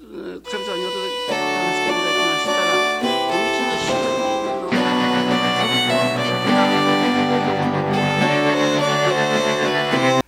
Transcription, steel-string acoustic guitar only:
1.28 1.86 D3 medium
1.28 1.84 F#3 medium
1.28 1.85 A3 medium
1.28 1.86 D4 medium
1.28 1.86 F#4 medium
1.86 2.15 F#3 soft
1.86 2.15 A3 soft
1.86 2.15 D4 soft
1.86 2.14 F#4 medium
2.15 2.44 A3 soft
2.15 2.44 D4 soft
2.15 2.44 F#4 soft
2.44 2.73 F#3 soft
2.44 2.73 A3 soft
2.44 2.73 D4 medium
2.44 2.71 F#4 medium
2.72 3.02 A3 soft
2.72 3.02 D4 soft
2.72 3.01 F#4 soft
3.02 3.59 C3 medium
3.02 3.58 E3 medium
3.02 3.59 C4 medium
3.02 3.59 E4 medium
3.02 3.60 G4 medium
3.59 3.88 E3 soft
3.59 3.88 C4 soft
3.59 3.89 E4 medium
3.59 3.87 G4 medium
3.89 4.16 C4 soft
3.89 4.17 E4 soft
3.89 4.17 G4 soft
4.16 4.45 E3 medium
4.16 4.46 C4 medium
4.16 4.46 E4 medium
4.16 4.44 G4 medium
4.46 4.75 C4 soft
4.46 4.75 E4 soft
4.46 4.74 G4 soft
4.74 5.32 B2 medium
4.74 5.30 F#3 medium
4.74 5.32 B3 medium
4.74 5.33 D4 medium
4.74 5.33 F#4 medium
5.31 5.87 F#3 medium
5.31 5.87 B3 medium
5.31 5.89 D4 medium
5.31 5.90 F#4 medium
5.88 6.46 F#3 soft
5.88 6.47 B3 soft
5.88 6.48 D4 medium
5.88 6.48 F#4 medium
6.47 7.05 G2 medium
6.47 7.05 D3 medium
6.47 7.03 G3 medium
6.47 7.05 B3 medium
6.47 7.05 D4 medium
6.47 7.06 G4 medium
7.04 7.33 G3 medium
7.04 7.34 B3 medium
7.04 7.34 D4 medium
7.04 7.33 G4 medium
7.34 7.61 G3 soft
7.34 7.62 B3 soft
7.34 7.63 D4 soft
7.34 7.63 G4 medium
7.62 7.91 G3 medium
7.62 7.91 B3 medium
7.62 7.91 D4 medium
7.62 7.90 G4 medium
7.91 8.21 G3 soft
7.91 8.21 B3 soft
7.91 8.21 D4 soft
7.91 8.20 G4 soft
8.21 8.78 D3 medium
8.21 8.76 F#3 medium
8.21 8.78 A3 medium
8.21 8.79 D4 medium
8.21 8.79 F#4 medium
8.77 9.06 F#3 medium
8.77 9.07 A3 medium
8.77 9.06 D4 medium
8.77 9.05 F#4 medium
9.06 9.33 A3 soft
9.06 9.34 D4 soft
9.06 9.35 F#4 soft
9.34 9.63 F#3 medium
9.34 9.63 A3 medium
9.34 9.62 D4 medium
9.34 9.61 F#4 medium
9.62 9.92 A3 soft
9.62 9.92 D4 soft
9.62 9.92 F#4 soft
9.91 10.21 C3 medium
9.91 10.21 E3 medium
9.91 10.21 C4 medium
9.91 10.21 E4 medium
9.91 10.21 G4 medium

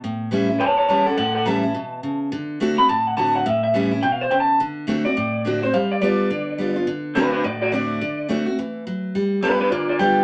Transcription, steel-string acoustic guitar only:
0.04 0.59 A2 medium
0.31 0.49 E3 medium
0.31 0.49 G3 medium
0.31 0.49 C#4 loud
0.31 0.48 E4 loud
0.49 0.61 C#4 soft
0.49 0.60 E4 medium
0.61 1.16 E2 medium
0.89 1.06 E3 medium
0.89 1.06 G3 medium
0.89 1.07 C#4 medium
0.89 1.05 E4 medium
1.06 1.18 C#4 soft
1.06 1.17 E4 medium
1.18 1.72 A2 loud
1.46 1.63 E3 medium
1.46 1.63 G3 loud
1.46 1.64 C#4 medium
1.46 1.62 E4 loud
1.63 1.75 C#4 soft
1.63 1.74 E4 medium
1.75 2.02 B2 medium
2.03 2.31 C#3 medium
2.32 2.59 D3 loud
2.60 2.77 D3 medium
2.60 2.77 A3 loud
2.60 2.78 C4 medium
2.60 2.77 F#4 loud
2.78 2.89 C4 soft
2.78 2.88 F#4 medium
2.89 3.44 A2 medium
3.17 3.44 D3 medium
3.17 3.45 A3 medium
3.17 3.45 C4 medium
3.17 3.45 F#4 medium
3.46 4.01 A2 loud
3.74 3.91 E3 medium
3.74 3.91 G3 medium
3.74 3.92 C#4 medium
3.74 3.90 E4 loud
3.91 4.03 C#4 soft
3.91 4.02 E4 medium
4.03 4.30 B2 medium
4.31 4.59 C#3 medium
4.60 4.86 D3 medium
4.87 5.04 D3 medium
4.87 5.05 A3 loud
4.87 5.05 C4 loud
4.87 5.04 F#4 medium
5.05 5.17 C4 soft
5.05 5.16 F#4 medium
5.17 5.71 A2 medium
5.45 5.62 D3 medium
5.45 5.62 A3 medium
5.45 5.63 C4 medium
5.45 5.62 F#4 loud
5.63 5.74 C4 medium
5.63 5.73 F#4 medium
5.74 6.00 G3 loud
6.01 6.29 G3 medium
6.01 6.30 B3 loud
6.01 6.30 F4 loud
6.30 6.85 D3 medium
6.58 6.76 G3 medium
6.58 6.76 B3 medium
6.58 6.75 F4 medium
6.76 6.88 B3 soft
6.76 6.87 F4 medium
6.87 7.14 D3 medium
7.15 7.43 D3 medium
7.15 7.43 A3 loud
7.15 7.44 C4 loud
7.15 7.44 F#4 loud
7.44 7.99 A2 medium
7.72 8.00 D3 medium
7.72 8.00 A3 medium
7.72 8.00 C4 medium
7.72 8.01 F#4 medium
8.01 8.27 D3 loud
8.29 8.46 D3 medium
8.29 8.46 A3 loud
8.29 8.47 C4 medium
8.29 8.45 F#4 loud
8.46 8.58 C4 medium
8.46 8.57 F#4 medium
8.59 8.86 E3 medium
8.87 9.14 F#3 medium
9.15 9.41 G3 medium
9.43 9.70 G3 loud
9.43 9.71 B3 medium
9.43 9.72 F4 loud
9.72 10.24 D3 medium
9.99 10.24 G3 medium
9.99 10.24 B3 medium
9.99 10.24 F4 medium

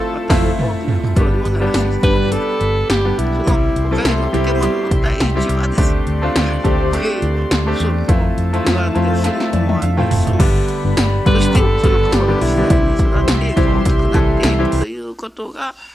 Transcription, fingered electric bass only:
0.30 0.50 F1 medium
1.17 1.37 G1 loud
1.46 1.66 G1 loud
1.74 1.95 G1 medium
2.03 2.35 G1 medium
2.61 2.82 G1 loud
2.90 3.10 G1 medium
3.18 3.39 B1 medium
3.47 3.68 C2 medium
3.76 3.97 C2 medium
4.05 4.25 C2 medium
4.34 4.66 C2 medium
4.91 5.12 C2 medium
5.20 5.41 C2 medium
5.49 5.70 C2 loud
5.78 5.99 D2 loud
6.07 6.28 D2 loud
6.36 6.56 D2 medium
6.65 6.97 D2 medium
7.22 7.43 D2 medium
7.51 7.72 D2 loud
7.80 8.01 E2 medium
8.09 8.30 F2 loud
8.38 8.58 F2 medium
8.67 8.87 F2 medium
8.96 9.28 F2 medium
9.53 9.74 F2 medium
9.82 10.03 F2 medium
10.11 10.32 F1 medium
10.40 10.60 G1 loud
10.85 10.94 G1 loud
10.97 11.18 G1 loud
11.26 11.47 G1 loud
11.55 11.76 G1 loud
11.83 12.04 G1 medium
12.13 12.34 G1 loud
12.41 12.62 B1 loud
12.70 12.91 C2 loud
13.15 13.25 C2 loud
13.28 13.49 C2 loud
13.57 13.78 C2 medium
13.86 14.07 C2 loud
14.14 14.35 C2 medium
14.44 14.64 C2 medium
14.73 14.85 C2 loud

